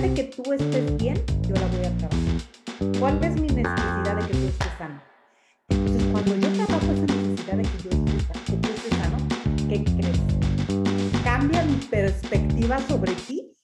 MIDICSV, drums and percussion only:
0, 0, Header, 1, 2, 480
1, 0, Start_track
1, 0, Tempo, 552995
1, 1113, Time_signature, 4, 2, 24, 8
1, 11556, End_track
2, 0, Start_track
2, 0, Title_t, "Drums"
2, 41, Note_on_c, 9, 36, 61
2, 127, Note_off_c, 9, 36, 0
2, 141, Note_on_c, 9, 42, 73
2, 228, Note_off_c, 9, 42, 0
2, 280, Note_on_c, 9, 42, 30
2, 367, Note_off_c, 9, 42, 0
2, 388, Note_on_c, 9, 42, 54
2, 475, Note_off_c, 9, 42, 0
2, 515, Note_on_c, 9, 42, 30
2, 523, Note_on_c, 9, 38, 24
2, 602, Note_off_c, 9, 42, 0
2, 610, Note_off_c, 9, 38, 0
2, 627, Note_on_c, 9, 42, 66
2, 635, Note_on_c, 9, 38, 27
2, 713, Note_off_c, 9, 42, 0
2, 721, Note_off_c, 9, 38, 0
2, 759, Note_on_c, 9, 42, 30
2, 764, Note_on_c, 9, 36, 60
2, 846, Note_off_c, 9, 42, 0
2, 851, Note_off_c, 9, 36, 0
2, 863, Note_on_c, 9, 42, 50
2, 950, Note_off_c, 9, 42, 0
2, 1002, Note_on_c, 9, 42, 31
2, 1007, Note_on_c, 9, 36, 65
2, 1088, Note_off_c, 9, 42, 0
2, 1093, Note_off_c, 9, 36, 0
2, 1111, Note_on_c, 9, 42, 64
2, 1116, Note_on_c, 9, 36, 82
2, 1198, Note_off_c, 9, 42, 0
2, 1203, Note_off_c, 9, 36, 0
2, 1248, Note_on_c, 9, 42, 31
2, 1335, Note_off_c, 9, 42, 0
2, 1350, Note_on_c, 9, 42, 47
2, 1354, Note_on_c, 9, 36, 67
2, 1358, Note_on_c, 9, 38, 69
2, 1437, Note_off_c, 9, 42, 0
2, 1441, Note_off_c, 9, 36, 0
2, 1444, Note_off_c, 9, 38, 0
2, 1492, Note_on_c, 9, 42, 32
2, 1500, Note_on_c, 9, 38, 23
2, 1579, Note_off_c, 9, 42, 0
2, 1587, Note_off_c, 9, 38, 0
2, 1595, Note_on_c, 9, 42, 64
2, 1682, Note_off_c, 9, 42, 0
2, 1731, Note_on_c, 9, 42, 30
2, 1817, Note_off_c, 9, 42, 0
2, 1835, Note_on_c, 9, 46, 67
2, 1838, Note_on_c, 9, 36, 75
2, 1842, Note_on_c, 9, 38, 30
2, 1921, Note_off_c, 9, 46, 0
2, 1925, Note_off_c, 9, 36, 0
2, 1929, Note_off_c, 9, 38, 0
2, 1970, Note_on_c, 9, 36, 66
2, 1970, Note_on_c, 9, 42, 30
2, 1978, Note_on_c, 9, 38, 29
2, 2057, Note_off_c, 9, 36, 0
2, 2057, Note_off_c, 9, 42, 0
2, 2065, Note_off_c, 9, 38, 0
2, 2076, Note_on_c, 9, 42, 62
2, 2163, Note_off_c, 9, 42, 0
2, 2205, Note_on_c, 9, 42, 30
2, 2292, Note_off_c, 9, 42, 0
2, 2316, Note_on_c, 9, 42, 49
2, 2324, Note_on_c, 9, 38, 27
2, 2403, Note_off_c, 9, 42, 0
2, 2410, Note_off_c, 9, 38, 0
2, 2448, Note_on_c, 9, 42, 27
2, 2535, Note_off_c, 9, 42, 0
2, 2552, Note_on_c, 9, 42, 63
2, 2560, Note_on_c, 9, 38, 28
2, 2639, Note_off_c, 9, 42, 0
2, 2647, Note_off_c, 9, 38, 0
2, 2678, Note_on_c, 9, 42, 31
2, 2686, Note_on_c, 9, 36, 62
2, 2765, Note_off_c, 9, 42, 0
2, 2773, Note_off_c, 9, 36, 0
2, 2800, Note_on_c, 9, 42, 45
2, 2887, Note_off_c, 9, 42, 0
2, 2928, Note_on_c, 9, 36, 65
2, 2928, Note_on_c, 9, 42, 28
2, 3015, Note_off_c, 9, 36, 0
2, 3015, Note_off_c, 9, 42, 0
2, 3026, Note_on_c, 9, 42, 62
2, 3034, Note_on_c, 9, 36, 76
2, 3113, Note_off_c, 9, 42, 0
2, 3121, Note_off_c, 9, 36, 0
2, 3271, Note_on_c, 9, 42, 49
2, 3275, Note_on_c, 9, 36, 63
2, 3279, Note_on_c, 9, 38, 73
2, 3358, Note_off_c, 9, 42, 0
2, 3362, Note_off_c, 9, 36, 0
2, 3366, Note_off_c, 9, 38, 0
2, 3515, Note_on_c, 9, 42, 66
2, 3602, Note_off_c, 9, 42, 0
2, 3650, Note_on_c, 9, 42, 30
2, 3658, Note_on_c, 9, 38, 23
2, 3737, Note_off_c, 9, 42, 0
2, 3744, Note_off_c, 9, 38, 0
2, 3756, Note_on_c, 9, 36, 70
2, 3760, Note_on_c, 9, 46, 65
2, 3768, Note_on_c, 9, 38, 28
2, 3843, Note_off_c, 9, 36, 0
2, 3847, Note_off_c, 9, 46, 0
2, 3855, Note_off_c, 9, 38, 0
2, 3890, Note_on_c, 9, 36, 60
2, 3976, Note_off_c, 9, 36, 0
2, 3997, Note_on_c, 9, 36, 81
2, 4006, Note_on_c, 9, 39, 66
2, 4084, Note_off_c, 9, 36, 0
2, 4093, Note_off_c, 9, 39, 0
2, 4957, Note_on_c, 9, 36, 94
2, 4960, Note_on_c, 9, 42, 71
2, 4968, Note_on_c, 9, 38, 29
2, 5044, Note_off_c, 9, 36, 0
2, 5047, Note_off_c, 9, 42, 0
2, 5055, Note_off_c, 9, 38, 0
2, 5091, Note_on_c, 9, 36, 66
2, 5099, Note_on_c, 9, 42, 35
2, 5178, Note_off_c, 9, 36, 0
2, 5186, Note_off_c, 9, 42, 0
2, 5200, Note_on_c, 9, 36, 70
2, 5205, Note_on_c, 9, 42, 54
2, 5213, Note_on_c, 9, 38, 29
2, 5287, Note_off_c, 9, 36, 0
2, 5292, Note_off_c, 9, 42, 0
2, 5300, Note_off_c, 9, 38, 0
2, 5342, Note_on_c, 9, 42, 32
2, 5349, Note_on_c, 9, 38, 27
2, 5428, Note_off_c, 9, 42, 0
2, 5436, Note_off_c, 9, 38, 0
2, 5441, Note_on_c, 9, 42, 69
2, 5449, Note_on_c, 9, 38, 29
2, 5528, Note_off_c, 9, 42, 0
2, 5536, Note_off_c, 9, 38, 0
2, 5571, Note_on_c, 9, 42, 31
2, 5579, Note_on_c, 9, 38, 64
2, 5658, Note_off_c, 9, 42, 0
2, 5666, Note_off_c, 9, 38, 0
2, 5678, Note_on_c, 9, 46, 71
2, 5765, Note_off_c, 9, 46, 0
2, 5806, Note_on_c, 9, 42, 33
2, 5814, Note_on_c, 9, 38, 76
2, 5893, Note_off_c, 9, 42, 0
2, 5900, Note_off_c, 9, 38, 0
2, 5914, Note_on_c, 9, 36, 70
2, 5914, Note_on_c, 9, 42, 64
2, 5921, Note_on_c, 9, 38, 30
2, 6000, Note_off_c, 9, 42, 0
2, 6001, Note_off_c, 9, 36, 0
2, 6008, Note_off_c, 9, 38, 0
2, 6044, Note_on_c, 9, 42, 33
2, 6131, Note_off_c, 9, 42, 0
2, 6147, Note_on_c, 9, 42, 57
2, 6155, Note_on_c, 9, 38, 76
2, 6234, Note_off_c, 9, 42, 0
2, 6242, Note_off_c, 9, 38, 0
2, 6287, Note_on_c, 9, 42, 30
2, 6373, Note_off_c, 9, 42, 0
2, 6399, Note_on_c, 9, 42, 70
2, 6407, Note_on_c, 9, 38, 30
2, 6486, Note_off_c, 9, 42, 0
2, 6493, Note_off_c, 9, 38, 0
2, 6632, Note_on_c, 9, 42, 52
2, 6633, Note_on_c, 9, 36, 63
2, 6640, Note_on_c, 9, 38, 30
2, 6719, Note_off_c, 9, 36, 0
2, 6719, Note_off_c, 9, 42, 0
2, 6727, Note_off_c, 9, 38, 0
2, 6763, Note_on_c, 9, 42, 33
2, 6850, Note_off_c, 9, 42, 0
2, 6870, Note_on_c, 9, 42, 66
2, 6872, Note_on_c, 9, 36, 85
2, 6956, Note_off_c, 9, 42, 0
2, 6958, Note_off_c, 9, 36, 0
2, 7004, Note_on_c, 9, 36, 65
2, 7007, Note_on_c, 9, 42, 33
2, 7015, Note_on_c, 9, 38, 28
2, 7091, Note_off_c, 9, 36, 0
2, 7094, Note_off_c, 9, 42, 0
2, 7102, Note_off_c, 9, 38, 0
2, 7112, Note_on_c, 9, 42, 56
2, 7114, Note_on_c, 9, 36, 69
2, 7198, Note_off_c, 9, 42, 0
2, 7200, Note_off_c, 9, 36, 0
2, 7240, Note_on_c, 9, 42, 32
2, 7248, Note_on_c, 9, 38, 27
2, 7327, Note_off_c, 9, 42, 0
2, 7335, Note_off_c, 9, 38, 0
2, 7347, Note_on_c, 9, 42, 69
2, 7434, Note_off_c, 9, 42, 0
2, 7490, Note_on_c, 9, 42, 35
2, 7498, Note_on_c, 9, 38, 64
2, 7577, Note_off_c, 9, 42, 0
2, 7585, Note_off_c, 9, 38, 0
2, 7608, Note_on_c, 9, 46, 74
2, 7615, Note_on_c, 9, 38, 31
2, 7694, Note_off_c, 9, 46, 0
2, 7702, Note_off_c, 9, 38, 0
2, 7733, Note_on_c, 9, 42, 37
2, 7741, Note_on_c, 9, 38, 79
2, 7820, Note_off_c, 9, 42, 0
2, 7828, Note_off_c, 9, 38, 0
2, 7837, Note_on_c, 9, 36, 74
2, 7843, Note_on_c, 9, 42, 73
2, 7924, Note_off_c, 9, 36, 0
2, 7929, Note_off_c, 9, 42, 0
2, 7975, Note_on_c, 9, 42, 34
2, 8062, Note_off_c, 9, 42, 0
2, 8073, Note_on_c, 9, 42, 59
2, 8081, Note_on_c, 9, 38, 76
2, 8160, Note_off_c, 9, 42, 0
2, 8168, Note_off_c, 9, 38, 0
2, 8209, Note_on_c, 9, 36, 67
2, 8296, Note_off_c, 9, 36, 0
2, 8317, Note_on_c, 9, 42, 77
2, 8404, Note_off_c, 9, 42, 0
2, 8463, Note_on_c, 9, 42, 32
2, 8550, Note_off_c, 9, 42, 0
2, 8561, Note_on_c, 9, 36, 65
2, 8566, Note_on_c, 9, 42, 54
2, 8648, Note_off_c, 9, 36, 0
2, 8653, Note_off_c, 9, 42, 0
2, 8700, Note_on_c, 9, 42, 37
2, 8708, Note_on_c, 9, 38, 30
2, 8787, Note_off_c, 9, 42, 0
2, 8794, Note_off_c, 9, 38, 0
2, 8801, Note_on_c, 9, 36, 87
2, 8806, Note_on_c, 9, 42, 72
2, 8887, Note_off_c, 9, 36, 0
2, 8892, Note_off_c, 9, 42, 0
2, 8932, Note_on_c, 9, 36, 70
2, 8937, Note_on_c, 9, 42, 35
2, 9019, Note_off_c, 9, 36, 0
2, 9024, Note_off_c, 9, 42, 0
2, 9043, Note_on_c, 9, 36, 72
2, 9049, Note_on_c, 9, 42, 56
2, 9057, Note_on_c, 9, 38, 29
2, 9129, Note_off_c, 9, 36, 0
2, 9136, Note_off_c, 9, 42, 0
2, 9144, Note_off_c, 9, 38, 0
2, 9182, Note_on_c, 9, 42, 32
2, 9190, Note_on_c, 9, 38, 27
2, 9269, Note_off_c, 9, 42, 0
2, 9277, Note_off_c, 9, 38, 0
2, 9286, Note_on_c, 9, 42, 72
2, 9373, Note_off_c, 9, 42, 0
2, 9419, Note_on_c, 9, 42, 33
2, 9427, Note_on_c, 9, 38, 65
2, 9506, Note_off_c, 9, 42, 0
2, 9514, Note_off_c, 9, 38, 0
2, 9533, Note_on_c, 9, 46, 69
2, 9541, Note_on_c, 9, 38, 31
2, 9620, Note_off_c, 9, 46, 0
2, 9628, Note_off_c, 9, 38, 0
2, 9663, Note_on_c, 9, 42, 35
2, 9671, Note_on_c, 9, 38, 78
2, 9750, Note_off_c, 9, 42, 0
2, 9758, Note_off_c, 9, 38, 0
2, 9764, Note_on_c, 9, 36, 76
2, 9776, Note_on_c, 9, 42, 68
2, 9851, Note_off_c, 9, 36, 0
2, 9863, Note_off_c, 9, 42, 0
2, 9904, Note_on_c, 9, 42, 35
2, 9991, Note_off_c, 9, 42, 0
2, 10010, Note_on_c, 9, 42, 56
2, 10017, Note_on_c, 9, 38, 75
2, 10096, Note_off_c, 9, 42, 0
2, 10104, Note_off_c, 9, 38, 0
2, 10146, Note_on_c, 9, 42, 32
2, 10153, Note_on_c, 9, 38, 27
2, 10232, Note_off_c, 9, 42, 0
2, 10240, Note_off_c, 9, 38, 0
2, 10256, Note_on_c, 9, 42, 69
2, 10343, Note_off_c, 9, 42, 0
2, 10480, Note_on_c, 9, 36, 69
2, 10484, Note_on_c, 9, 42, 51
2, 10567, Note_off_c, 9, 36, 0
2, 10571, Note_off_c, 9, 42, 0
2, 10617, Note_on_c, 9, 42, 32
2, 10625, Note_on_c, 9, 38, 30
2, 10704, Note_off_c, 9, 42, 0
2, 10712, Note_off_c, 9, 38, 0
2, 10718, Note_on_c, 9, 36, 86
2, 10718, Note_on_c, 9, 42, 63
2, 10805, Note_off_c, 9, 36, 0
2, 10805, Note_off_c, 9, 42, 0
2, 10848, Note_on_c, 9, 36, 70
2, 10853, Note_on_c, 9, 42, 32
2, 10935, Note_off_c, 9, 36, 0
2, 10939, Note_off_c, 9, 42, 0
2, 10955, Note_on_c, 9, 42, 54
2, 10957, Note_on_c, 9, 36, 72
2, 10962, Note_on_c, 9, 38, 28
2, 11041, Note_off_c, 9, 42, 0
2, 11043, Note_off_c, 9, 36, 0
2, 11049, Note_off_c, 9, 38, 0
2, 11093, Note_on_c, 9, 42, 33
2, 11101, Note_on_c, 9, 38, 26
2, 11180, Note_off_c, 9, 42, 0
2, 11188, Note_off_c, 9, 38, 0
2, 11192, Note_on_c, 9, 42, 71
2, 11279, Note_off_c, 9, 42, 0
2, 11339, Note_on_c, 9, 42, 29
2, 11347, Note_on_c, 9, 38, 63
2, 11426, Note_off_c, 9, 42, 0
2, 11434, Note_off_c, 9, 38, 0
2, 11440, Note_on_c, 9, 46, 75
2, 11527, Note_off_c, 9, 46, 0
2, 11556, End_track
0, 0, End_of_file